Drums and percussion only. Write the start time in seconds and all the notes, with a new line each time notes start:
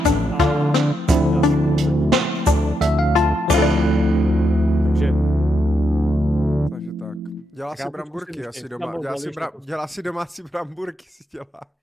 0.05 kick, closed hi-hat, shaker
0.39 kick, snare, closed hi-hat
0.74 snare, closed hi-hat
1.09 kick, closed hi-hat, shaker
1.43 closed hi-hat, shaker
1.78 closed hi-hat
2.12 snare, closed hi-hat
2.46 kick, closed hi-hat, shaker
2.81 closed hi-hat
3.16 closed hi-hat
3.50 kick, crash, shaker